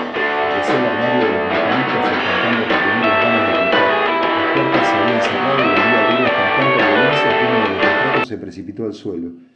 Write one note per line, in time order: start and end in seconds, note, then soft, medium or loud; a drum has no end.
0.00 0.14 E1 medium
0.00 0.12 E2 medium
0.00 0.12 B2 medium
0.14 1.47 D2 medium
0.14 1.49 D3 medium
0.14 1.49 A3 medium
0.14 1.50 D4 loud
0.14 kick loud
0.14 open hi-hat medium
0.50 open hi-hat soft
0.67 snare loud
0.67 open hi-hat medium
1.01 open hi-hat medium
1.19 snare medium
1.50 1.67 E2 medium
1.50 1.66 E3 medium
1.50 1.67 B3 medium
1.50 1.68 E4 loud
1.50 snare medium
1.67 2.15 B1 medium
1.67 2.18 B2 medium
1.67 2.18 F#3 medium
1.67 2.19 B3 loud
1.67 snare medium
1.87 snare medium
2.04 snare medium
2.11 snare medium
2.18 2.50 E1 medium
2.18 2.50 E2 medium
2.18 2.51 B2 medium
2.18 2.52 E3 medium
2.18 kick loud
2.18 crash loud
2.52 2.69 E1 medium
2.52 2.66 E2 medium
2.52 2.67 B2 medium
2.52 ride medium
2.69 3.18 A1 medium
2.69 3.20 A2 medium
2.69 3.20 E3 medium
2.69 3.21 A3 loud
2.69 snare loud
2.69 ride medium
3.04 3.70 E5 loud
3.04 ride medium
3.20 3.53 E1 medium
3.20 3.53 E2 medium
3.20 3.53 B2 medium
3.20 3.54 E3 medium
3.20 kick loud
3.20 ride medium
3.54 muted overdriven electric guitar stroke medium
3.54 muted fingered electric bass stroke soft
3.54 ride medium
3.72 4.03 A1 medium
3.72 4.04 A2 medium
3.72 4.05 E3 medium
3.72 4.05 A3 medium
3.72 3.89 B4 medium
3.72 snare loud
3.72 ride medium
3.89 4.06 G#4 medium
4.04 4.22 E1 medium
4.04 4.19 E2 medium
4.04 4.19 B2 medium
4.04 5.06 E4 loud
4.04 ride medium
4.22 4.55 E1 medium
4.22 4.54 E2 medium
4.22 4.54 B2 medium
4.22 4.56 E3 medium
4.22 kick loud
4.22 ride medium
4.55 4.74 E1 medium
4.55 4.72 E2 medium
4.55 4.72 B2 medium
4.55 ride medium
4.72 5.22 G1 medium
4.72 5.24 G2 medium
4.72 5.23 D3 loud
4.72 5.24 G3 loud
4.72 snare loud
4.72 ride medium
5.08 ride medium
5.24 5.73 B1 medium
5.24 5.74 B2 medium
5.24 5.75 F#3 loud
5.24 5.75 B3 medium
5.24 kick loud
5.24 ride medium
5.59 6.27 E5 loud
5.59 ride medium
5.75 6.08 A1 loud
5.75 6.07 A2 medium
5.75 6.09 E3 medium
5.75 6.09 A3 loud
5.75 snare loud
5.75 ride medium
6.07 6.27 E1 medium
6.07 6.23 E2 medium
6.07 6.23 B2 medium
6.07 ride medium
6.25 6.59 A1 medium
6.25 6.59 A2 medium
6.25 6.59 E3 medium
6.25 6.60 A3 loud
6.25 6.59 D5 loud
6.25 kick loud
6.25 ride medium
6.60 6.77 A1 medium
6.60 6.75 A2 medium
6.60 6.75 E3 medium
6.60 6.77 C#5 medium
6.60 ride medium
6.78 7.26 D2 medium
6.78 7.29 D3 medium
6.78 7.29 A3 medium
6.78 7.30 D4 medium
6.78 6.95 C#5 medium
6.78 snare loud
6.78 ride medium
6.95 7.11 B4 medium
7.11 7.62 A4 medium
7.11 ride medium
7.29 7.62 A1 loud
7.29 7.62 A2 medium
7.29 7.63 E3 medium
7.29 7.63 A3 medium
7.29 kick loud
7.29 ride medium
7.63 muted overdriven electric guitar stroke medium
7.63 muted fingered electric bass stroke soft
7.63 ride medium
7.79 8.13 D2 medium
7.79 8.13 D3 medium
7.79 8.13 A3 medium
7.79 8.13 D4 medium
7.79 ride medium
7.83 snare loud
8.13 8.24 A1 medium
8.13 8.24 A2 medium
8.13 8.24 E3 medium
8.13 8.24 A4 loud
8.13 ride medium